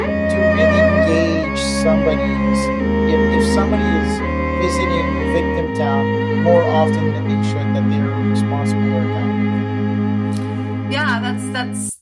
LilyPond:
<<
  \new Staff \with { instrumentName = "Cello" } { \time 12/8 \key aes \major \tempo 4. = 40 ees''4. des''4 c''8 bes'4 aes'8 c''4 bes'8 | bes'4. aes'1 r8 | }
  \new Staff \with { instrumentName = "Cello" } { \time 12/8 \key aes \major des'4. des'4. c'4. des'4. | c'4. c'1~ c'8 | }
  \new Staff \with { instrumentName = "Cello" } { \clef bass \time 12/8 \key aes \major aes4. aes4. aes4. g4. | aes4. aes1~ aes8 | }
  \new Staff \with { instrumentName = "Cello" } { \clef bass \time 12/8 \key aes \major f,4. des,4. ees,4. ees,4. | aes,1. | }
>>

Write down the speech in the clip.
to really gauge somebody's if if somebody is visiting victim town more often than they should that they are responsible or accountable for yeah that's that's